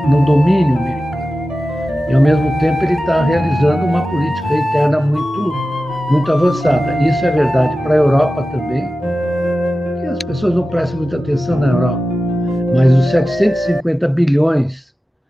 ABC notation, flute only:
X:1
M:6/8
L:1/16
Q:3/8=53
K:Bb
V:1 name="Flute"
a4 g2 f2 =e2 d2 | g4 b2 _a2 _g2 b2 | a4 _d'2 c'2 _c'2 =d'2 | f4 a2 g4 f2 |
c6 z6 | z6 c2 d e d2 |]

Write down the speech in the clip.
no domínio americano. E, ao mesmo tempo, ele está realizando uma política interna muito muito avançada. Isso é verdade para a Europa também, que as pessoas não prestam muita atenção na Europa. Mas os 750 bilhões